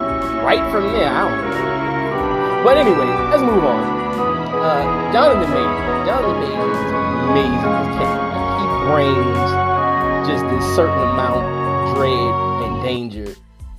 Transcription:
Already playing: C#4 E4 C#5 E5 E6
0.01 A#1 A#2 C#4 F#4 C#6
0.27 A#3
0.37 E4
0.49 C#4
0.71 C#4 E4 G4
0.97 G4
1.07 C#5
1.42 C#2 C#3 A#3 F#4 A#4 E5
1.67 C#5
1.77 E4
1.89 G4
2.10 B1 B2 B3 D4 G4 B5 D6
2.36 F#3
2.47 C#4 E4
2.59 B3
2.81 B3 D4 E6
3.05 B4
3.14 C#4 F#4 D6
3.28 D4
3.49 D2 B3 D4 E4 D5 B5
3.74 B4
3.86 D4
3.97 D4
4.17 E1 E2 B3 C#4 D#4 E4 D#6
4.42 B2
4.52 B3 G#4 D#6
4.64 B3
4.85 B3 C#4 D#4 E4 A#5 D#6
5.09 B4
5.18 B3 E5 G#5 D#6
5.31 D#4
5.52 B3 G#4 C#5 B5 D#6
5.77 B4
5.87 B3 F#4 A#5 D#6
6.00 D#4
6.22 F1 F2 G#3 C#4 F4 G#4 G#5 C#6
6.48 F3
6.57 G#3 D#4 B4 C#6
6.92 G#3 B3 C#4 G#4 C#6 D#6
7.16 C#5
7.27 G#3 B3 G#5 C#6
7.62 G#3 C#4 F5 C#6
7.87 G#4
7.98 G#3 D#4 C#6
8.32 F#1 F#2 F#3 C#4 A#4 C#6
8.56 C#3
8.67 D#4 A#4
8.78 F#3
9.01 C#4 D#4 F#4
9.37 C#4 F#5
9.75 B3 D#4 G#4 D#5 G#5
10.01 F#4
10.15 A#3 E4
10.27 C#5
10.54 F#2 A#3 F#4 D#5 A#5
10.83 C#3
11.12 F#3
11.40 F#3 C#4 C#5 C#6
11.95 F#4
12.21 A#4 C#5
12.62 F#4
12.75 C#5

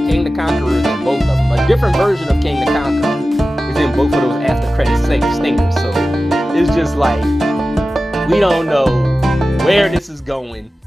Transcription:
0.11 D2 D3
0.47 D3 A3 D4 F4 D5 A5
0.66 D4 F4 E5
0.84 D3 A3 D4 F4 D5 A5
1.02 D4 F4 F5
1.20 C2 C3 E5
1.39 F5
1.57 A#2 G3 C4 E4 C5 G5
1.76 G#5
1.93 C3 G3 C4 E4 C5 G5
2.12 E5
2.30 D2 D3 F5
2.49 G5
2.66 D3 A3 D4 F4 D5 F5 A5
2.85 D4 F4 E5
3.02 D3 A3 D4 F4 D5 F5 A5
3.20 D4 F4
3.39 D2 D3 A3
3.58 G4
3.75 D3 A3 D4 F4 D5 A5
3.93 D4 F4 G4
4.12 D3 A3 D4 F4 D5 A5
4.31 D4
4.48 A#1 A#2 A#3
4.67 D4
4.85 D3 A#3 D4 F4 A#4 F5 A#5
5.04 G4
5.21 D3 A#3 D4 F4 A#4 F5 A#5
5.41 D4
5.58 F2 A#3
5.76 G4
5.94 D3 A#3 D4 F4 A#4 F5 A#5
6.14 G4
6.31 D3 A#3 D4 F4 A#4 F5 A#5
6.49 D4 F4
6.67 D2 D3 A3
6.86 D4
7.03 D3 A3 D4 F4 D5 A5
7.21 D4 F4 G4
7.40 D3 A3 D4 F4 D5 A5
7.59 D4
7.77 A1 A2 A3
7.96 D5
8.13 E3 A3 D4 F4 D5 A5
8.32 C5
8.50 A3 A#3 F4 D5 A5
8.68 A3
8.86 C2 C3 C5
9.05 G4
9.22 E3 G3 C4 E4 C5 G5
9.41 A4
9.59 E3 G3 C4 E4 C5 G5
9.77 E4
9.95 G1

